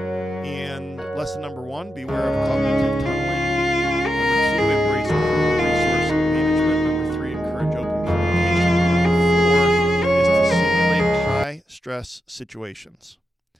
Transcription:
Already playing: F#2 F#3 A#4 C#5 F#5
0.97 A#4 C#5 F#5
2.07 C#2 C#4
2.33 G#2
2.58 G#3
2.83 C#4
3.06 F4
3.33 C#4
3.58 F4
3.84 C#4
4.07 F4 A#4
4.34 G#3
4.58 G#2 G#4
4.85 G#3
5.09 D#1 D#2 F#4
5.35 D#3
5.59 G#3 F4
5.85 C4
6.09 D#4 F#4
6.35 C4
6.59 F#4
6.85 C4
7.09 F#4
7.34 G#3
7.59 D#3
7.83 G#3
8.06 F1 F2 F4
8.31 F3
8.55 G#3
8.81 C#4
9.05 F4 G#4
9.29 C#4
9.53 F4
9.78 C#4
10.02 F4 C#5
10.28 G#3
10.52 F3 A#4
10.75 G#3
10.99 C#2 G#4
11.26 G#2

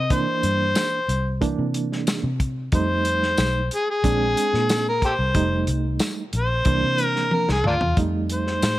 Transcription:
Already playing: C3 D#5
0.10 E3 A#3 D4 C5, kick, closed hi-hat
0.43 G2, closed hi-hat
0.75 snare, closed hi-hat, tambourine
1.08 C2, closed hi-hat
1.41 E3 A#3 D4, kick, closed hi-hat
1.59 C3
1.74 closed hi-hat
1.92 snare
2.07 snare, closed hi-hat, tambourine
2.23 C3
2.40 kick, closed hi-hat
2.72 F2 G3 A3 D#4 C5, kick, closed hi-hat
3.05 closed hi-hat
3.23 snare
3.38 B1, snare, closed hi-hat, tambourine
3.71 G#4, closed hi-hat
3.91 G#4
4.04 A#1 G#3 C4 D4, kick, closed hi-hat
4.37 closed hi-hat
4.54 A#2, snare
4.69 snare, closed hi-hat, tambourine
4.89 A#4
5.02 G4 A4 C5, kick, closed hi-hat
5.19 C2
5.35 F1 G3 A3 D#4, kick, closed hi-hat
5.67 C2, closed hi-hat
5.99 snare, closed hi-hat, tambourine
6.33 A#1 C5, closed hi-hat
6.65 C2 E3 A#3 D4, kick, closed hi-hat
6.83 C3
6.98 closed hi-hat
7.05 A#4
7.16 snare
7.31 A#4, high tom
7.49 C2 G#4, snare
7.64 D2 A#3 D4 F4, mid tom
7.81 E2, floor tom
7.97 F2 G3 A3 D#4, kick, closed hi-hat
8.30 C5, closed hi-hat
8.47 snare
8.62 A2, snare, closed hi-hat, tambourine

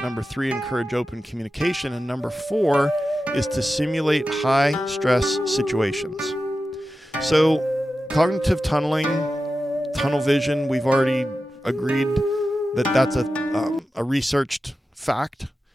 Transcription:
Already playing: G3 G4
0.51 G#4
1.61 G4
2.20 D5
2.74 G4
3.27 D4 C5
4.03 G#4
4.27 D#4
4.73 G3 G4
5.22 D4
6.19 D4 G4
7.14 C3 D4 C5
8.10 D#4 C5
9.04 D3 D4 D5
9.98 D4 D5
10.92 D4 C5
11.66 G#4
11.89 D#4
12.85 G3 D4 D#4
13.35 D4
13.62 E4

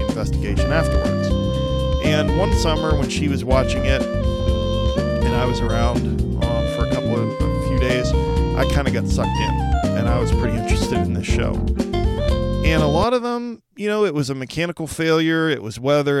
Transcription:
0.08 D#3 C4 D4 A#4, muted fingered electric bass stroke, snare, closed hi-hat
0.22 C2, closed hi-hat
0.32 kick, open hi-hat
0.45 A#1, closed hi-hat
0.56 D#3 C4 D4 G4 D5, kick, closed hi-hat
0.70 closed hi-hat
0.81 C2, closed hi-hat
0.95 kick
1.04 G2 D#3 C4 D4 F4, snare, closed hi-hat
1.19 closed hi-hat
1.30 C5, kick, closed hi-hat
1.44 C2, closed hi-hat
1.54 D#3 C4 D4 C5, closed hi-hat
1.68 C2, closed hi-hat
1.79 closed hi-hat
1.92 kick
2.04 G2 D#3 C4 D4 F4 D#5, snare, closed hi-hat
2.16 closed hi-hat
2.28 A1 A#4, kick, closed hi-hat
2.41 closed hi-hat
2.52 G1 G3 A#3 F4 A4, kick, closed hi-hat
2.76 C5, closed hi-hat
2.90 G1, kick
3.02 G3 A#3 F4 G4, snare, closed hi-hat
3.16 F2, closed hi-hat
3.28 closed hi-hat
3.49 F1 G3 A#3 F4 C5 D5, kick, closed hi-hat
3.64 snare, closed hi-hat
3.76 F1, closed hi-hat
3.88 kick, closed hi-hat
3.98 G3 A#3 F4 C5, muted fingered electric bass stroke, snare, closed hi-hat
4.14 G1, closed hi-hat
4.21 C5, kick, open hi-hat
4.38 F1, closed hi-hat
4.46 G3 A#3 F4 A4, kick, closed hi-hat
4.62 closed hi-hat
4.73 G1, closed hi-hat
4.86 kick, snare
4.95 D2 G3 A#3 F4 A#4 D5, snare, closed hi-hat
5.10 closed hi-hat
5.21 A#4, kick, closed hi-hat
5.35 G1, closed hi-hat
5.44 G3 A#3 F4 A4, closed hi-hat
5.59 G1, closed hi-hat
5.69 C5, closed hi-hat
5.83 kick
5.93 D2 G3 A#3 F4 G4, snare, closed hi-hat
6.07 snare, closed hi-hat
6.19 B1, kick, closed hi-hat
6.32 closed hi-hat
6.41 C2 D#3 C4 D4 A#4 D5, kick, closed hi-hat
6.68 closed hi-hat
6.80 C2, kick
6.90 D#3 C4 D4 G4, snare, closed hi-hat
7.05 A2, closed hi-hat
7.16 C5, closed hi-hat
7.30 snare
7.40 A#1 D#3 C4 D4 A#4, kick, closed hi-hat
7.54 closed hi-hat
7.65 A#1, closed hi-hat
7.78 kick, closed hi-hat
7.88 D#3 C4 D4 A#4 D#5, muted fingered electric bass stroke, snare, closed hi-hat
8.03 C2, snare, closed hi-hat
8.12 A#4, kick, open hi-hat
8.25 A#1, closed hi-hat
8.36 D#3 C4 D4 F4, kick, closed hi-hat
8.51 closed hi-hat
8.62 C2 C5, closed hi-hat
8.75 kick
8.86 G2 D#3 C4 D4 A#4, snare, closed hi-hat
9.00 closed hi-hat
9.10 kick, closed hi-hat
9.23 C2 A5, closed hi-hat
9.34 D#3 C4 D4 A#4 A#5, closed hi-hat
9.47 C2 A5, closed hi-hat
9.58 G5, closed hi-hat
9.72 F5, kick
9.83 G2 D#3 C4 D4 A#4 D#5, snare, closed hi-hat
9.96 D5, closed hi-hat
10.07 A1 C5, kick, closed hi-hat
10.21 A4, closed hi-hat
10.31 G1 G3 A#3 F4 A4 A#4, kick, closed hi-hat
10.44 D4
10.56 F4, closed hi-hat
10.70 G1 A4, kick
10.80 G3 A#3 F4 A4 A#4, snare, closed hi-hat
10.94 F2 F4, closed hi-hat
11.05 closed hi-hat
11.28 F1 G3 A#3 F4 A4, kick, closed hi-hat
11.43 closed hi-hat
11.54 F1, closed hi-hat
11.67 kick, closed hi-hat
11.76 G3 A#3 F4 G4, muted fingered electric bass stroke, snare, closed hi-hat
11.92 G1 F4, closed hi-hat
12.04 A4, kick, open hi-hat
12.17 F1 D5, closed hi-hat
12.27 G3 A#3 F4 C5, kick, closed hi-hat
12.42 closed hi-hat
12.52 G1, closed hi-hat
12.66 kick
12.76 D2 G3 A#3 F4 A4, snare, closed hi-hat
12.92 closed hi-hat

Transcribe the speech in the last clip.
investigation afterwards. And one summer when she was watching it, and I was around um, for a couple of a few days, I kind of got sucked in, and I was pretty interested in this show. And a lot of them, you know, it was a mechanical failure, it was weather,